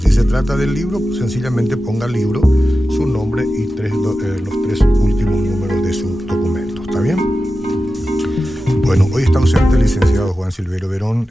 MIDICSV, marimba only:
0, 0, Header, 1, 2, 480
1, 0, Start_track
1, 0, Key_signature, -4, "minor"
1, 0, Tempo, 594059
1, 44, Time_signature, 4, 2, 24, 8
1, 8307, End_track
2, 0, Start_track
2, 0, Title_t, "Marimba"
2, 0, Program_c, 0, 12
2, 44, Note_on_c, 0, 56, 88
2, 46, Note_on_c, 0, 60, 77
2, 47, Note_on_c, 0, 65, 81
2, 49, Note_on_c, 0, 68, 94
2, 220, Note_off_c, 0, 56, 0
2, 221, Note_off_c, 0, 60, 0
2, 221, Note_off_c, 0, 65, 0
2, 223, Note_off_c, 0, 68, 0
2, 417, Note_on_c, 0, 56, 72
2, 418, Note_on_c, 0, 60, 65
2, 420, Note_on_c, 0, 65, 67
2, 421, Note_on_c, 0, 68, 75
2, 578, Note_off_c, 0, 56, 0
2, 579, Note_off_c, 0, 60, 0
2, 579, Note_off_c, 0, 65, 0
2, 580, Note_off_c, 0, 68, 0
2, 764, Note_on_c, 0, 56, 74
2, 766, Note_on_c, 0, 60, 68
2, 768, Note_on_c, 0, 65, 67
2, 770, Note_on_c, 0, 68, 81
2, 940, Note_off_c, 0, 56, 0
2, 941, Note_off_c, 0, 60, 0
2, 942, Note_off_c, 0, 65, 0
2, 943, Note_off_c, 0, 68, 0
2, 1242, Note_on_c, 0, 56, 68
2, 1245, Note_on_c, 0, 60, 66
2, 1247, Note_on_c, 0, 65, 62
2, 1249, Note_on_c, 0, 68, 80
2, 1419, Note_off_c, 0, 56, 0
2, 1420, Note_off_c, 0, 60, 0
2, 1421, Note_off_c, 0, 65, 0
2, 1422, Note_off_c, 0, 68, 0
2, 1724, Note_on_c, 0, 56, 69
2, 1726, Note_on_c, 0, 60, 61
2, 1727, Note_on_c, 0, 65, 62
2, 1729, Note_on_c, 0, 68, 75
2, 1947, Note_off_c, 0, 56, 0
2, 1948, Note_off_c, 0, 60, 0
2, 1948, Note_off_c, 0, 65, 0
2, 1949, Note_off_c, 0, 68, 0
2, 1964, Note_on_c, 0, 58, 89
2, 1965, Note_on_c, 0, 60, 81
2, 1967, Note_on_c, 0, 63, 83
2, 1969, Note_on_c, 0, 67, 97
2, 2140, Note_off_c, 0, 58, 0
2, 2141, Note_off_c, 0, 60, 0
2, 2141, Note_off_c, 0, 63, 0
2, 2142, Note_off_c, 0, 67, 0
2, 2336, Note_on_c, 0, 58, 69
2, 2337, Note_on_c, 0, 60, 68
2, 2339, Note_on_c, 0, 63, 68
2, 2340, Note_on_c, 0, 67, 81
2, 2498, Note_off_c, 0, 58, 0
2, 2498, Note_off_c, 0, 60, 0
2, 2499, Note_off_c, 0, 63, 0
2, 2500, Note_off_c, 0, 67, 0
2, 2683, Note_on_c, 0, 58, 74
2, 2685, Note_on_c, 0, 60, 67
2, 2686, Note_on_c, 0, 63, 65
2, 2687, Note_on_c, 0, 67, 84
2, 2859, Note_off_c, 0, 58, 0
2, 2861, Note_off_c, 0, 60, 0
2, 2861, Note_off_c, 0, 63, 0
2, 2862, Note_off_c, 0, 67, 0
2, 3162, Note_on_c, 0, 58, 72
2, 3163, Note_on_c, 0, 60, 66
2, 3165, Note_on_c, 0, 63, 69
2, 3166, Note_on_c, 0, 67, 80
2, 3339, Note_off_c, 0, 58, 0
2, 3340, Note_off_c, 0, 60, 0
2, 3340, Note_off_c, 0, 63, 0
2, 3341, Note_off_c, 0, 67, 0
2, 3643, Note_on_c, 0, 58, 72
2, 3645, Note_on_c, 0, 60, 65
2, 3646, Note_on_c, 0, 63, 66
2, 3647, Note_on_c, 0, 67, 77
2, 3867, Note_off_c, 0, 58, 0
2, 3867, Note_off_c, 0, 60, 0
2, 3868, Note_off_c, 0, 63, 0
2, 3869, Note_off_c, 0, 67, 0
2, 3884, Note_on_c, 0, 56, 82
2, 3886, Note_on_c, 0, 60, 82
2, 3888, Note_on_c, 0, 65, 82
2, 3888, Note_on_c, 0, 68, 97
2, 4060, Note_off_c, 0, 56, 0
2, 4061, Note_off_c, 0, 60, 0
2, 4062, Note_off_c, 0, 65, 0
2, 4062, Note_off_c, 0, 68, 0
2, 4255, Note_on_c, 0, 56, 74
2, 4257, Note_on_c, 0, 60, 64
2, 4259, Note_on_c, 0, 65, 64
2, 4261, Note_on_c, 0, 68, 79
2, 4417, Note_off_c, 0, 56, 0
2, 4418, Note_off_c, 0, 60, 0
2, 4419, Note_off_c, 0, 65, 0
2, 4420, Note_off_c, 0, 68, 0
2, 4604, Note_on_c, 0, 56, 74
2, 4605, Note_on_c, 0, 60, 67
2, 4607, Note_on_c, 0, 65, 73
2, 4608, Note_on_c, 0, 68, 83
2, 4780, Note_off_c, 0, 56, 0
2, 4781, Note_off_c, 0, 60, 0
2, 4781, Note_off_c, 0, 65, 0
2, 4782, Note_off_c, 0, 68, 0
2, 5084, Note_on_c, 0, 56, 74
2, 5085, Note_on_c, 0, 60, 68
2, 5087, Note_on_c, 0, 65, 67
2, 5087, Note_on_c, 0, 68, 82
2, 5260, Note_off_c, 0, 56, 0
2, 5260, Note_off_c, 0, 60, 0
2, 5261, Note_off_c, 0, 65, 0
2, 5262, Note_off_c, 0, 68, 0
2, 5561, Note_on_c, 0, 56, 71
2, 5563, Note_on_c, 0, 60, 67
2, 5564, Note_on_c, 0, 65, 65
2, 5566, Note_on_c, 0, 68, 75
2, 5786, Note_off_c, 0, 56, 0
2, 5786, Note_off_c, 0, 60, 0
2, 5787, Note_off_c, 0, 65, 0
2, 5788, Note_off_c, 0, 68, 0
2, 5800, Note_on_c, 0, 58, 87
2, 5803, Note_on_c, 0, 60, 78
2, 5804, Note_on_c, 0, 63, 82
2, 5807, Note_on_c, 0, 67, 99
2, 5978, Note_off_c, 0, 58, 0
2, 5980, Note_off_c, 0, 60, 0
2, 5980, Note_off_c, 0, 63, 0
2, 5981, Note_off_c, 0, 67, 0
2, 6175, Note_on_c, 0, 58, 69
2, 6176, Note_on_c, 0, 60, 68
2, 6177, Note_on_c, 0, 63, 65
2, 6179, Note_on_c, 0, 67, 78
2, 6337, Note_off_c, 0, 58, 0
2, 6338, Note_off_c, 0, 60, 0
2, 6338, Note_off_c, 0, 63, 0
2, 6339, Note_off_c, 0, 67, 0
2, 6523, Note_on_c, 0, 58, 75
2, 6523, Note_on_c, 0, 60, 66
2, 6526, Note_on_c, 0, 63, 68
2, 6527, Note_on_c, 0, 67, 86
2, 6699, Note_off_c, 0, 58, 0
2, 6700, Note_off_c, 0, 60, 0
2, 6701, Note_off_c, 0, 63, 0
2, 6701, Note_off_c, 0, 67, 0
2, 7003, Note_on_c, 0, 58, 74
2, 7004, Note_on_c, 0, 60, 66
2, 7006, Note_on_c, 0, 63, 68
2, 7007, Note_on_c, 0, 67, 79
2, 7179, Note_off_c, 0, 58, 0
2, 7180, Note_off_c, 0, 60, 0
2, 7181, Note_off_c, 0, 63, 0
2, 7182, Note_off_c, 0, 67, 0
2, 7483, Note_on_c, 0, 58, 69
2, 7485, Note_on_c, 0, 60, 64
2, 7487, Note_on_c, 0, 63, 63
2, 7488, Note_on_c, 0, 67, 80
2, 7706, Note_off_c, 0, 58, 0
2, 7708, Note_off_c, 0, 60, 0
2, 7708, Note_off_c, 0, 63, 0
2, 7709, Note_off_c, 0, 67, 0
2, 7722, Note_on_c, 0, 56, 92
2, 7724, Note_on_c, 0, 60, 85
2, 7725, Note_on_c, 0, 65, 86
2, 7727, Note_on_c, 0, 68, 103
2, 7899, Note_off_c, 0, 56, 0
2, 7900, Note_off_c, 0, 60, 0
2, 7901, Note_off_c, 0, 65, 0
2, 7902, Note_off_c, 0, 68, 0
2, 8092, Note_on_c, 0, 56, 74
2, 8095, Note_on_c, 0, 60, 71
2, 8096, Note_on_c, 0, 65, 71
2, 8097, Note_on_c, 0, 68, 86
2, 8256, Note_off_c, 0, 56, 0
2, 8257, Note_off_c, 0, 60, 0
2, 8258, Note_off_c, 0, 65, 0
2, 8258, Note_off_c, 0, 68, 0
2, 8307, End_track
0, 0, End_of_file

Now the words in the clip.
Si se trata del libro, sencillamente ponga libro, su nombre y tres, eh, los tres últimos números de su documento. ¿Está bien? Bueno, hoy está ausente el licenciado Juan Silverio Verón.